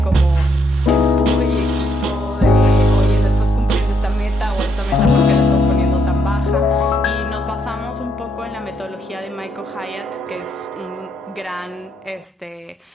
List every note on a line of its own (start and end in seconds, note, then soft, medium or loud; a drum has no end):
0.00 0.14 C4 soft
0.00 0.14 D#4 soft
0.00 0.14 F#4 soft
0.00 0.14 G#4 soft
0.12 2.37 C#2 medium
0.12 brush sweep soft
0.12 snare soft
0.86 2.42 B3 soft
0.86 2.41 D#4 soft
0.86 2.43 E4 soft
0.86 2.43 G#4 soft
1.26 brush sweep soft
1.26 snare soft
1.26 hi-hat pedal soft
2.02 snare soft
2.41 5.00 G#1 medium
2.41 5.05 C4 soft
2.41 5.05 D#4 soft
2.41 brush sweep soft
2.45 5.06 F#4 soft
2.45 5.07 G#4 soft
3.70 brush sweep soft
3.70 snare soft
3.70 hi-hat pedal soft
4.59 snare soft
4.92 8.71 C#3 medium
4.98 8.77 G#3 soft
5.05 8.80 C#2 medium
5.05 8.84 B3 soft
5.05 kick soft
5.05 ride soft
5.11 8.90 C#4 soft
5.18 8.97 E4 medium
6.00 cymbal swell soft
6.46 10.21 G#4 soft
6.54 10.29 C#5 soft
6.62 10.37 E5 soft
6.71 10.46 G#5 soft
6.81 10.56 C#6 soft
6.92 10.67 E6 soft
7.04 10.79 G#6 soft